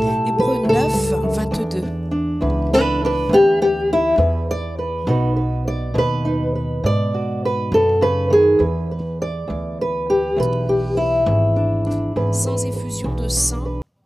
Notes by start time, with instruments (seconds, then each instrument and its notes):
Already playing: upright bass B1, steel-string acoustic guitar A2 A4
0.07 steel-string acoustic guitar G4
0.40 steel-string acoustic guitar B4
0.63 upright bass C#2, steel-string acoustic guitar A2
0.69 steel-string acoustic guitar A4
0.93 steel-string acoustic guitar G2
1.23 steel-string acoustic guitar F#2
1.51 steel-string acoustic guitar E2 D4, upright bass E2
1.83 steel-string acoustic guitar D4
2.11 steel-string acoustic guitar D4
2.41 upright bass C#2, steel-string acoustic guitar E2 B4
2.73 steel-string acoustic guitar D4 B4
3.05 steel-string acoustic guitar D4 B4
3.29 upright bass D2, steel-string acoustic guitar E2 B3
3.34 steel-string acoustic guitar G4
3.62 steel-string acoustic guitar B3 G4
3.93 steel-string acoustic guitar E4
4.18 upright bass E2, steel-string acoustic guitar E2 B4
4.51 steel-string acoustic guitar D5
4.79 steel-string acoustic guitar B4
5.07 upright bass B1, steel-string acoustic guitar B2 B3 D#4 F#4 B4
5.36 steel-string acoustic guitar B4
5.68 steel-string acoustic guitar D5
5.94 upright bass D#2, steel-string acoustic guitar B2
5.98 steel-string acoustic guitar B4
6.25 steel-string acoustic guitar D#4
6.55 steel-string acoustic guitar B4
6.84 upright bass G#2, steel-string acoustic guitar B2 D5
7.14 steel-string acoustic guitar F#4
7.45 steel-string acoustic guitar B4
7.72 upright bass F#2, steel-string acoustic guitar B2 A4
8.01 steel-string acoustic guitar C#3 B4
8.30 steel-string acoustic guitar D#3 G#4
8.59 steel-string acoustic guitar E2 B4, upright bass E2
8.91 steel-string acoustic guitar B4
9.22 steel-string acoustic guitar D5
9.48 upright bass D2, steel-string acoustic guitar E2
9.81 steel-string acoustic guitar B4
10.10 steel-string acoustic guitar G4
10.36 upright bass B1, steel-string acoustic guitar E2 B4
10.69 steel-string acoustic guitar G4
10.97 steel-string acoustic guitar E4
11.26 upright bass G#1, steel-string acoustic guitar E2
11.56 steel-string acoustic guitar D4
11.86 steel-string acoustic guitar D4
12.16 upright bass G#1, steel-string acoustic guitar E2 B4
12.47 steel-string acoustic guitar B4
12.76 steel-string acoustic guitar B4
13.04 upright bass B1, steel-string acoustic guitar E2
13.37 steel-string acoustic guitar D4
13.65 steel-string acoustic guitar B4